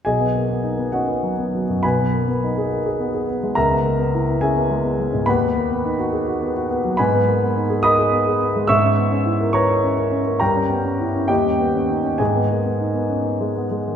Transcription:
X:1
M:6/8
L:1/16
Q:3/8=70
K:B
V:1 name="Grand piano"
[Gdg]6 [Fdf]6 | [Bgb]8- [Bgb]2 z2 | [Aea]6 [Geg]6 | [Bfb]8- [Bfb]2 z2 |
[K:G#m] [Bgb]6 [dbd']6 | [ec'e']6 [cac']6 | [_B=g_b]6 [=Gdg]6 | [Gdg]8- [Gdg]2 z2 |]
V:2 name="Grand piano"
B,,, B, A, B, D B, C B, F, B, F, F,, | B,,, B, A, B, D G A G B, G B, G, | C,, B, A, B, E B, C B, G, B, G, G,, | D,, B, A, B, D F G F B, F B, F, |
[K:G#m] G,, B, A, B, D G A G B, G B, G, | G,, C B, C E A B A C A C A, | =G,, _D B, D E D ^D,, C B, C ^D C | G,, B, A, B, D B, C B, G, B, G, D, |]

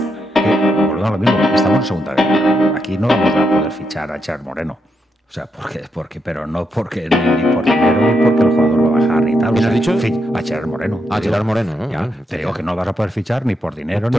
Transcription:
X:1
M:4/4
L:1/8
Q:"Swing" 1/4=123
K:Cm
V:1 name="Clean electric guitar"
z [A,,G,CE] [A,,G,CE] z2 [A,,G,CE] [A,,G,CE] z | z [A,,G,CE] [A,,G,CE] z2 [A,,G,CE] [A,,G,CE] z | z8 | z6 [_D,A,_CF] z |
[C,B,EG]8- | [C,B,EG]8 |]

